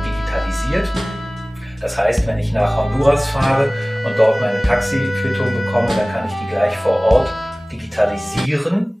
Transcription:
Already playing: G#1 E4
0.12 closed hi-hat
0.53 closed hi-hat
0.94 B1, snare, closed hi-hat
1.36 closed hi-hat
1.77 closed hi-hat
2.17 A1, kick, closed hi-hat
2.59 G4, closed hi-hat
3.01 A4, closed hi-hat
3.40 A2, snare, closed hi-hat
3.44 B4
3.81 closed hi-hat
4.23 closed hi-hat
4.64 G2, kick, closed hi-hat
5.04 closed hi-hat
5.46 closed hi-hat
5.87 F#2 A4, snare, closed hi-hat
6.29 G4, closed hi-hat
6.70 E4, closed hi-hat
7.11 E2 E4, kick, closed hi-hat
7.52 closed hi-hat
7.94 G4, closed hi-hat
8.35 G2, snare, closed hi-hat

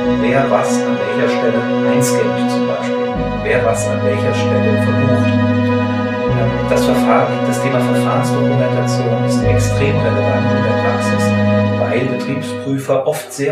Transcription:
Already playing: B3 B4 D#6 G#6 A#6
0.04 B1 B2 C#5 F#5
1.52 G6
3.17 G#1 G#2 B3 B4 D#5 G#5
6.28 B1 B2 C#5 F#5
9.42 G#1 G#2 B3 B4 D#5 G#5
12.54 cymbal swell

